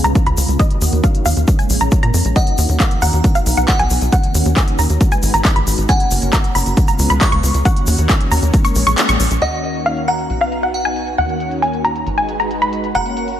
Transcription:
Already playing: C#3 G#3 B3 F4
0.04 C#2 A#5, closed hi-hat, shaker
0.15 kick, closed hi-hat, shaker
0.26 C#2 B5, closed hi-hat
0.37 C#2, open hi-hat, shaker
0.48 C#2, closed hi-hat, shaker
0.59 D#3 A#3 C#4 F#4 D#5, kick, closed hi-hat, shaker
0.71 closed hi-hat
0.82 D#2, open hi-hat, shaker
0.93 D#2, closed hi-hat, shaker
1.04 F5, kick, closed hi-hat, shaker
1.15 closed hi-hat
1.26 D#2 F5, open hi-hat, shaker
1.37 D#2, closed hi-hat, shaker
1.48 G#3 A#3, kick, closed hi-hat, shaker
1.59 G#5, closed hi-hat, shaker
1.70 A#1, open hi-hat, shaker
1.81 A#1 A#5, closed hi-hat, shaker
1.91 kick, closed hi-hat, shaker
2.03 A#2 A#5, closed hi-hat
2.14 F2, open hi-hat, shaker
2.25 A#1, closed hi-hat, shaker
2.36 D#3 F#4 D#5 F#5, kick, closed hi-hat, shaker
2.47 closed hi-hat
2.58 D#2, open hi-hat, shaker
2.69 D#2, closed hi-hat, shaker
2.80 F5, kick, clap, closed hi-hat, shaker
2.91 closed hi-hat
3.02 D#2 F#5 A#5, open hi-hat, shaker
3.13 D#2, closed hi-hat, shaker
3.24 B3 D#4, kick, closed hi-hat, shaker
3.35 F5, closed hi-hat, shaker
3.46 B1, open hi-hat, shaker
3.57 B1 F#5, closed hi-hat, shaker
3.68 F#5, kick, clap, closed hi-hat, shaker
3.79 B1 G#5, closed hi-hat
3.90 B1, open hi-hat, shaker
4.01 B1, closed hi-hat, shaker
4.12 D#3 A#3 C#4 F#4 F#5, kick, closed hi-hat, shaker
4.23 closed hi-hat
4.35 D#2, open hi-hat, shaker
4.46 D#2, closed hi-hat, shaker
4.57 G#5, kick, clap, closed hi-hat, shaker
4.68 closed hi-hat
4.79 D#2 A#5, open hi-hat, shaker
4.89 D#2, closed hi-hat, shaker
5.01 G#3 D#4 F#4 B4, kick, closed hi-hat, shaker
5.12 G#5, closed hi-hat, shaker
5.23 G#1, open hi-hat, shaker
5.34 G#1 A#5, closed hi-hat, shaker
5.45 kick, clap, closed hi-hat, shaker
5.56 G#1 B5, closed hi-hat
5.67 G#1, open hi-hat, shaker
5.78 G#1, closed hi-hat, shaker
5.89 A#3 C#4 F#5 G#5, kick, closed hi-hat, shaker
6.00 closed hi-hat
6.11 F#1, open hi-hat, shaker
6.22 F#1, closed hi-hat, shaker
6.33 A#5, kick, clap, closed hi-hat, shaker
6.44 closed hi-hat
6.55 F#1 A#5 B5, open hi-hat, shaker
6.66 F#1, closed hi-hat, shaker
6.77 C#3 G#3 B3 F4, kick, closed hi-hat, shaker
6.88 A#5, closed hi-hat, shaker
6.99 C#2, open hi-hat, shaker
7.10 C#2 B5, closed hi-hat, shaker
7.21 C#6, kick, clap, closed hi-hat, shaker
7.32 C#2 C#6, closed hi-hat
7.43 C#2, open hi-hat, shaker
7.54 C#2, closed hi-hat, shaker
7.65 D#3 A#3 C#4 F#4 F#5, kick, closed hi-hat, shaker
7.76 closed hi-hat
7.87 D#2, open hi-hat, shaker
7.98 D#2, closed hi-hat, shaker
8.09 G#5, kick, clap, closed hi-hat, shaker
8.21 closed hi-hat
8.31 D#2 A#5, open hi-hat, shaker
8.42 D#2, closed hi-hat, shaker
8.53 G#3, kick, closed hi-hat, shaker
8.64 C#6, closed hi-hat, shaker
8.75 A#1, open hi-hat, shaker
8.87 A#1 C#6, closed hi-hat, shaker
8.98 clap, closed hi-hat, shaker
9.09 A#1 C#6, closed hi-hat, shaker
9.20 A#1, open hi-hat, shaker
9.31 A#1, closed hi-hat, shaker
9.42 D#2 D#3 A#3 C#4 F#4 D#5 F#5, closed hi-hat
9.53 closed hi-hat
9.64 closed hi-hat
9.75 closed hi-hat
9.86 F5, closed hi-hat
9.97 closed hi-hat
10.08 F#5 A#5, closed hi-hat
10.19 closed hi-hat
10.30 B1 B3 D#4, closed hi-hat
10.41 F5, closed hi-hat
10.52 closed hi-hat
10.63 F#5, closed hi-hat
10.74 F#5, closed hi-hat
10.85 G#5, closed hi-hat
10.96 closed hi-hat
11.07 closed hi-hat
11.18 D#2 D#3 A#3 C#4 F#5, closed hi-hat
11.29 closed hi-hat
11.40 closed hi-hat
11.51 closed hi-hat
11.62 G#5, closed hi-hat
11.73 closed hi-hat
11.84 A#5, closed hi-hat
11.96 closed hi-hat
12.07 G#1 G#3 D#4 F#4 B4, closed hi-hat
12.18 G#5, closed hi-hat
12.29 closed hi-hat
12.40 A#5, closed hi-hat
12.51 closed hi-hat
12.62 B5, closed hi-hat
12.73 closed hi-hat
12.84 closed hi-hat
12.95 F#1 A#3 C#4 F#4 F#5 A#5, closed hi-hat
13.06 closed hi-hat
13.17 closed hi-hat
13.28 closed hi-hat

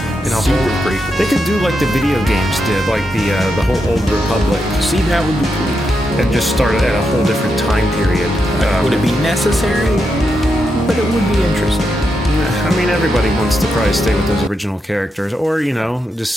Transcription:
Already playing: D#4
0.00 D#1, open hi-hat
0.23 G1
0.45 F#1 F#2 C#3 F#3 F#4, kick, open hi-hat
0.68 F#2 C#3 F#3
0.91 F#1, open hi-hat
1.11 C#5, snare
1.36 D#2, snare, open hi-hat
1.59 C#2
1.68 C5
1.81 F#1, open hi-hat
2.02 F#1 G#4
2.25 F#1 F#2 C#3 F#3 A#4, kick, open hi-hat
2.50 F#2 C#3 F#3
2.59 C5
2.72 F#1, open hi-hat
2.94 F#1 A#4
3.16 F#1 A#4, snare
3.40 F#1, snare
3.62 F#1, kick
3.74 snare
3.84 F#1, floor tom
3.96 snare
4.04 G#1 D#3 G#3 C4 D5, kick, crash
4.08 G#2 D#3 D#5
4.24 A#4
4.30 G#1, open hi-hat
4.39 G#4, kick
4.52 G#1 G#2 F3 F#4, snare, open hi-hat
4.69 D#4
4.74 C#2 G#2 F3, kick, open hi-hat
4.98 G#1 G#2 D#3, kick, open hi-hat
5.20 G#1, open hi-hat
5.43 G#1 G#2 F3, snare, open hi-hat
5.67 C#2 G#2 F3, open hi-hat
5.89 C#2 C#3 G#3 G#4, kick, open hi-hat
6.10 C#2 F3 G#3 C#4 A#4, open hi-hat
6.23 kick
6.34 C#2 C#3 A#3, snare, open hi-hat
6.57 C#2 C#3 A#3, kick, open hi-hat
6.68 snare
6.79 C#2 C#3 G#3 C#5, kick, open hi-hat
7.02 C#2, open hi-hat
7.25 C#3 A#3 C#5, snare, open hi-hat
7.48 C#2 C#3 A#3 A#4, open hi-hat
7.70 G#1 G#2 D#3 G#4, kick, open hi-hat
7.92 G#1 D#3 G#3 C4, open hi-hat
8.04 kick
8.15 G#1 G#2 F3, snare, open hi-hat
8.38 C#2 G#2 F3, kick, open hi-hat
8.61 G#1 G#2 D#3, kick, open hi-hat
8.84 G#1, open hi-hat
9.06 G#1 G#2 F3, snare, open hi-hat
9.29 C#2 G#2 F3, open hi-hat
9.52 D#1 D#2 A#2 D#3 G3 A#3 D5, kick, open hi-hat
9.56 D#5
9.69 C#5
9.75 D#1, open hi-hat
9.85 D#5, kick
9.98 D#1 D#2 C3 C#5, snare, open hi-hat
10.16 F#4
10.20 D#1 D#2 C3, kick, open hi-hat
10.31 D#4
10.43 D#1 D#2 A#2 F#4, kick, open hi-hat
10.59 D#4
10.67 D#1, open hi-hat
10.76 A#3
10.89 D#2 C3, snare, open hi-hat
11.06 A#3
11.12 G1 D#2 C3, open hi-hat
11.22 G#3
11.34 G#1 G#2 D#3 G#3 C4, kick, open hi-hat
11.57 G#1, open hi-hat
11.68 kick
11.80 G#1 G#2 F3, snare, open hi-hat
12.02 C#2 G#2 D#3 F3 G#3 C4, kick, open hi-hat
12.25 G#1 G#2 D#3, kick, open hi-hat
12.48 G#1, open hi-hat
12.52 C5
12.71 G#1 G#2 F3 A#4, snare, open hi-hat
12.94 C#2 G#2 F3 G#4, open hi-hat
13.16 C#2 C#3 G#3 G4, kick, open hi-hat
13.37 C#2 B4, open hi-hat
13.42 C5
13.51 kick
13.62 C#2 C#3 A#3 A#4, snare, open hi-hat
13.85 C#2 C#3 F3 G#3 A#3 C#4 G4, kick, open hi-hat
14.08 C#2 C#3 G#3 G4, kick, open hi-hat
14.31 C#2 G#4, open hi-hat

